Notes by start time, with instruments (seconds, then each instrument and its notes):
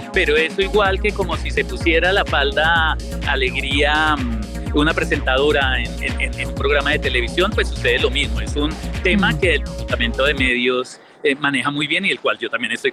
Already playing: analog synth pad A#3 G#4 F5, ambient pad D#4 G#4 C#5 G#5
0.02 acid bass G#3, high conga, shaker
0.14 sub bass A#1, acid bass C#4, snare, open hi-hat
0.26 acid bass A#3, closed hi-hat, shaker
0.38 acid bass A#3, snare, clap, closed hi-hat, high conga, shaker
0.50 snare, shaker
0.61 sub bass G#1, acid bass C#4, open hi-hat
0.73 acid bass F3, snare, closed hi-hat, low conga, shaker
0.85 acid bass A#2, analog synth pad C#5, kick, closed hi-hat, high conga, shaker
0.97 acid bass G#3, shaker
1.09 sub bass A#1, acid bass A#2, snare, open hi-hat
1.21 sub bass A#1, acid bass A#2, closed hi-hat, high conga, low conga, shaker
1.33 acid bass A#2, kick, clap, closed hi-hat, shaker
1.45 shaker
1.57 sub bass A#1, acid bass A#3, open hi-hat, high conga, low conga
1.61 ambient pad F5
1.69 acid bass A#3, closed hi-hat, shaker
1.80 acid bass A#3, kick, closed hi-hat, shaker
1.93 acid bass C3, high conga, shaker
2.04 sub bass A#1, acid bass A#2, open hi-hat, low conga
2.17 acid bass C#4, closed hi-hat, shaker
2.28 acid bass A#2, kick, clap, closed hi-hat, high conga, shaker
2.40 acid bass G#3, soft synth lead G#4, shaker
2.52 sub bass A#1, acid bass A#2, open hi-hat
2.63 acid bass A#2, closed hi-hat, low conga, shaker
2.76 acid bass A#2, kick, closed hi-hat, high conga, shaker
2.88 shaker
3.00 sub bass A#1, acid bass A#3, open hi-hat
3.11 sub bass A#1, acid bass A#3, closed hi-hat, high conga, low conga, shaker
3.23 acid bass A#3, kick, clap, closed hi-hat, shaker
3.35 acid bass C3, shaker
3.47 sub bass A#1, acid bass A#2, open hi-hat, high conga, low conga
3.59 acid bass C#4, closed hi-hat, shaker
3.71 acid bass A#2, kick, closed hi-hat, shaker
3.83 acid bass G#3, high conga, shaker
3.95 sub bass A#1, acid bass A#2, snare, open hi-hat
4.07 acid bass A#2, closed hi-hat, shaker
4.19 acid bass A#2, kick, clap, closed hi-hat, high conga, shaker
4.31 clap, shaker
4.42 sub bass A#1, acid bass A#3, snare, open hi-hat
4.54 acid bass A#3, closed hi-hat, low conga, shaker
4.66 acid bass A#3, analog synth pad C#5, kick, closed hi-hat, high conga, shaker
4.78 acid bass C3, shaker
4.90 sub bass A#1, acid bass A#2, snare, open hi-hat
5.02 sub bass A#1, acid bass C#4, closed hi-hat, high conga, low conga, shaker
5.14 acid bass A#2, kick, clap, closed hi-hat, shaker
5.26 acid bass G#3, shaker
5.38 sub bass A#1, acid bass A#2, open hi-hat, high conga, low conga
5.50 acid bass A#2, closed hi-hat, shaker
5.61 acid bass A#2, kick, closed hi-hat, shaker
5.74 high conga, shaker
5.85 sub bass A#1, acid bass A#3, open hi-hat, low conga
5.98 acid bass A#3, closed hi-hat, shaker
6.09 acid bass A#3, kick, clap, closed hi-hat, high conga, shaker
6.21 acid bass C3, shaker
6.33 sub bass A#1, acid bass A#2, open hi-hat
6.45 acid bass C#4, closed hi-hat, low conga, shaker
6.57 acid bass A#2, kick, closed hi-hat, high conga, shaker
6.69 acid bass G#3, shaker
6.80 sub bass A#1, acid bass A#2, open hi-hat
6.93 sub bass A#1, acid bass A#2, closed hi-hat, high conga, low conga, shaker
7.04 acid bass A#2, kick, clap, closed hi-hat, shaker
7.16 shaker
7.28 sub bass A#1, acid bass A#3, open hi-hat, high conga, low conga
7.40 acid bass A#3, closed hi-hat, shaker
7.52 acid bass A#3, kick, closed hi-hat, shaker
7.64 acid bass C3, high conga, shaker
7.76 sub bass A#1, acid bass A#2, snare, open hi-hat
7.88 acid bass D#3, closed hi-hat, shaker
7.99 acid bass A#2, kick, clap, closed hi-hat, high conga, shaker
8.12 acid bass C3, clap, shaker
8.23 sub bass A#1, acid bass C3, kick, snare, open hi-hat
8.36 acid bass A#2, closed hi-hat, low conga, shaker
8.47 acid bass A#2, analog synth pad C#5, kick, closed hi-hat, high conga, shaker
8.60 shaker
8.71 sub bass A#1, acid bass A#3, snare, open hi-hat
8.83 sub bass A#1, acid bass A#3, closed hi-hat, high conga, low conga, shaker
8.95 acid bass A#3, kick, clap, closed hi-hat, shaker
9.07 acid bass C3, shaker
9.19 sub bass A#1, acid bass A#2, open hi-hat, high conga, low conga
9.23 ambient pad A#5
9.31 acid bass C#4, closed hi-hat, shaker
9.42 acid bass A#2, kick, closed hi-hat, shaker
9.54 acid bass G#3, high conga, shaker
9.66 sub bass A#1, acid bass A#2, open hi-hat, low conga
9.78 acid bass A#2, closed hi-hat, shaker
9.90 acid bass A#2, kick, clap, closed hi-hat, high conga, shaker
10.02 soft synth lead G#4, shaker
10.14 sub bass A#1, acid bass A#3, open hi-hat
10.26 acid bass A#3, closed hi-hat, low conga, shaker
10.37 acid bass A#3, kick, closed hi-hat, high conga, shaker